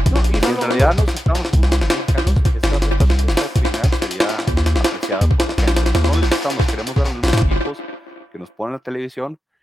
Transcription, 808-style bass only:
\new Staff \with { instrumentName = "808-style bass" } { \clef bass \time 4/4 \key ees \major \tempo 4 = 163 bes,,8. f,,16 r2. | c,8. g,,16 r4 c,16 r8. g,,4 | c,8. g,,16 r2. | ees,8. bes,,16 r4 ees,16 r8. bes,,4 |
ees,8. bes,,16 r2 r8 bes,,16 aes,16 | g,,8 r2. r8 | }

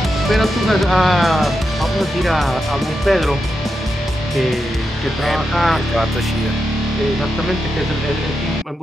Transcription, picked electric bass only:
\new Staff \with { instrumentName = "Picked electric bass" } { \clef bass \time 4/4 \key g \lydian \tempo 4 = 138 g,,8 g,,8 e,,4 g,,8 g,,8 g,,8 g,,8 | d,,8 d,,8 d,8 d,,8 b,,8 d,,8 d,,4 | d,,8 d,,8 d,,8 d,,8 d,,8 d,8 d,,8 d,,8~ | d,,1~ |
d,,1 | }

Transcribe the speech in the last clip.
Pero tú sabes, vamos a decir a, don Pedro, que, que eh, trabaja. este vato chido. Exactamente, que es, es un,